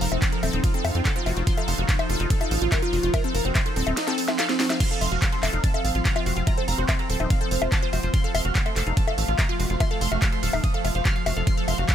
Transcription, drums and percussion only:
0.01 open hi-hat
0.12 closed hi-hat, high bongo
0.22 kick, clap, closed hi-hat, ride
0.32 closed hi-hat
0.43 open hi-hat, high bongo
0.53 closed hi-hat
0.64 kick, closed hi-hat, ride
0.74 closed hi-hat
0.85 open hi-hat, high bongo
0.95 closed hi-hat
1.05 kick, clap, closed hi-hat, ride
1.16 closed hi-hat
1.26 open hi-hat, high bongo
1.37 closed hi-hat
1.47 kick, closed hi-hat, ride
1.57 closed hi-hat, high bongo
1.68 open hi-hat
1.78 closed hi-hat
1.89 kick, clap, closed hi-hat, ride
1.99 closed hi-hat, high bongo
2.10 open hi-hat
2.20 closed hi-hat
2.30 kick, closed hi-hat, ride
2.41 closed hi-hat, high bongo
2.51 open hi-hat
2.62 closed hi-hat
2.72 kick, clap, closed hi-hat, ride, high bongo
2.82 closed hi-hat
2.93 open hi-hat
3.03 closed hi-hat
3.14 kick, closed hi-hat, ride, high bongo
3.24 closed hi-hat
3.35 open hi-hat
3.45 closed hi-hat
3.55 kick, clap, closed hi-hat, ride, high bongo
3.66 closed hi-hat
3.76 open hi-hat
3.87 closed hi-hat, high bongo
3.97 snare, closed hi-hat, ride
4.08 snare, closed hi-hat
4.18 open hi-hat
4.28 snare, closed hi-hat, high bongo
4.39 snare, clap, closed hi-hat, ride
4.49 snare, closed hi-hat
4.60 snare, open hi-hat
4.70 snare, closed hi-hat, high bongo
4.80 kick, closed hi-hat, ride, crash
4.91 closed hi-hat
5.01 open hi-hat, high bongo
5.12 closed hi-hat
5.22 kick, clap, closed hi-hat, ride
5.33 closed hi-hat
5.43 clap, open hi-hat, high bongo
5.53 closed hi-hat
5.64 kick, closed hi-hat, ride
5.74 closed hi-hat, high bongo
5.85 open hi-hat
5.95 closed hi-hat
6.05 kick, clap, closed hi-hat, ride
6.16 closed hi-hat, high bongo
6.26 open hi-hat
6.37 closed hi-hat
6.47 kick, closed hi-hat, ride, high bongo
6.58 closed hi-hat
6.68 open hi-hat
6.89 kick, clap, closed hi-hat, ride, high bongo
6.99 closed hi-hat
7.10 open hi-hat
7.20 closed hi-hat, high bongo
7.30 kick, closed hi-hat, ride
7.41 closed hi-hat
7.51 open hi-hat
7.62 closed hi-hat, high bongo
7.72 kick, clap, closed hi-hat, ride
7.83 closed hi-hat
7.93 open hi-hat, high bongo
8.03 closed hi-hat
8.14 kick, closed hi-hat, ride
8.24 closed hi-hat
8.35 open hi-hat, high bongo
8.45 closed hi-hat
8.55 kick, clap, closed hi-hat, ride
8.66 closed hi-hat, high bongo
8.76 clap, open hi-hat
8.87 closed hi-hat
8.97 kick, closed hi-hat, ride
9.08 closed hi-hat, high bongo
9.18 open hi-hat
9.28 closed hi-hat
9.39 kick, clap, closed hi-hat, ride, high bongo
9.49 closed hi-hat
9.60 open hi-hat
9.70 closed hi-hat
9.80 kick, closed hi-hat, ride, high bongo
9.91 closed hi-hat
10.01 open hi-hat
10.12 closed hi-hat, high bongo
10.22 kick, clap, closed hi-hat, ride
10.32 closed hi-hat
10.43 open hi-hat
10.53 open hi-hat, high bongo
10.64 kick, closed hi-hat, ride
10.74 closed hi-hat
10.85 open hi-hat, high bongo
10.95 closed hi-hat
11.05 kick, clap, closed hi-hat, ride
11.16 closed hi-hat
11.26 open hi-hat, high bongo
11.37 closed hi-hat
11.47 kick, closed hi-hat, ride
11.57 closed hi-hat
11.68 open hi-hat, high bongo
11.78 closed hi-hat
11.89 kick, clap, closed hi-hat, ride

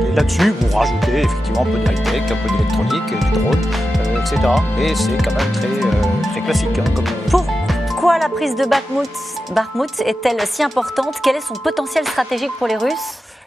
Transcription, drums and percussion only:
0.19 kick, cross-stick, closed hi-hat
0.30 closed hi-hat
0.40 clap
0.61 kick, closed hi-hat
0.71 closed hi-hat
1.03 kick, cross-stick, clap, closed hi-hat
1.24 kick, closed hi-hat
1.55 closed hi-hat
1.86 kick, cross-stick, closed hi-hat
1.96 closed hi-hat
2.07 clap
2.28 closed hi-hat
2.48 closed hi-hat
2.59 kick
2.70 closed hi-hat
2.90 closed hi-hat
3.22 kick, closed hi-hat
3.53 kick, cross-stick, closed hi-hat
3.63 closed hi-hat
3.73 clap
3.94 kick, closed hi-hat
4.05 closed hi-hat
4.36 kick, closed hi-hat
4.57 kick, closed hi-hat
4.88 closed hi-hat
5.19 kick, cross-stick, closed hi-hat
5.30 closed hi-hat
5.40 clap
5.61 closed hi-hat
5.82 closed hi-hat
5.92 kick
6.03 closed hi-hat
6.24 closed hi-hat
6.55 kick, closed hi-hat
6.86 kick, cross-stick, closed hi-hat
6.97 closed hi-hat
7.07 clap
7.28 kick, closed hi-hat
7.38 closed hi-hat
7.69 kick, cross-stick, clap, closed hi-hat
7.90 closed hi-hat
8.22 closed hi-hat
8.63 closed hi-hat
8.74 clap, closed hi-hat
9.05 closed hi-hat
9.36 closed hi-hat
9.47 closed hi-hat
9.57 closed hi-hat
9.88 closed hi-hat
10.30 closed hi-hat
10.40 clap, closed hi-hat
10.61 closed hi-hat
10.71 closed hi-hat
11.03 closed hi-hat
11.13 closed hi-hat
11.24 closed hi-hat
11.55 closed hi-hat
11.97 closed hi-hat
12.07 clap, closed hi-hat
12.38 closed hi-hat
12.70 closed hi-hat
12.80 closed hi-hat
12.90 closed hi-hat

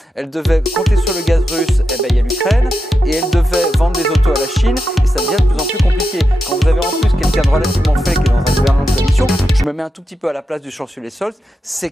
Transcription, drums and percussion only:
0.45 kick
0.66 open hi-hat
0.86 kick
1.07 open hi-hat
1.27 kick
1.48 open hi-hat
1.69 kick
1.89 open hi-hat
2.10 kick
2.30 open hi-hat
2.51 kick
2.71 open hi-hat
2.92 kick
3.12 open hi-hat
3.33 kick
3.53 open hi-hat
3.74 kick
3.95 open hi-hat
4.15 kick
4.36 open hi-hat
4.56 kick
4.77 open hi-hat
4.97 kick
5.18 open hi-hat
5.38 kick
5.59 open hi-hat
5.79 kick
6.00 open hi-hat
6.21 kick
6.41 open hi-hat
6.62 kick
6.82 open hi-hat
7.03 kick, closed hi-hat
7.23 open hi-hat
7.34 closed hi-hat
7.44 kick, closed hi-hat
7.64 open hi-hat
7.75 closed hi-hat
7.85 kick, closed hi-hat
8.05 open hi-hat
8.16 closed hi-hat
8.26 kick, closed hi-hat
8.47 open hi-hat
8.57 closed hi-hat
8.67 kick, closed hi-hat
8.88 open hi-hat
8.98 closed hi-hat
9.08 kick, closed hi-hat
9.29 open hi-hat
9.39 closed hi-hat
9.49 kick, closed hi-hat

